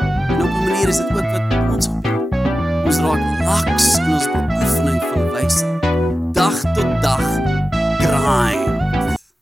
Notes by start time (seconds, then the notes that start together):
Already playing: F#5
0.01 G1
0.15 F#1 G5
0.29 E1 B3 C#4 E4 G4
0.42 A1 A5
0.70 B3 C#4 E4 G4
0.83 A1 E5
1.10 A1
1.23 A2
1.51 A1 B3 C#4 E4 G4
1.78 A1
2.04 A2 B3 C#4 E4 G4
2.32 B1 C#5
2.45 B1 B3 C#4 E4 G4 D5
2.58 E2
2.85 E2 B3 D4 F#4 G#4 F#5
3.06 A5
3.12 D2 G#5
3.39 E2 E5
3.66 D2 B3 D4 F#4 G#4 G#5
3.94 E2 F#5
4.20 B3 D4 F#4 G#4
4.34 D2
4.48 A1 E5
4.61 B1 B3 D4 F#4 G#4
4.75 E2 E5
5.02 B3 D4 F#4 G#4
5.16 E2 D5
5.42 E2
5.56 E3
5.83 E2 B3 D4 F#4 B4
6.10 E2
6.37 E3 B3 D4 F#4 G#4
6.64 E2 E5
6.77 E1 B3 D4 F#4 B4
6.91 A1
7.18 A1 B3 C#4 E4 G4 G5
7.45 G1 F#5
7.72 A1 E5
7.99 G1 B3 C#4 E4 A4
8.26 B1 D5
8.53 B3 C#4 E4 G4 E5
8.67 A1
8.79 G1 F#5
8.93 A1 B3 C#4 E4 G4
9.07 D2 F#5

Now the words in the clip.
En op 'n manier is dit ook wat met ons gebeur. Ons raak laks in ons beoefening van wysheid. Dag tot dag grind.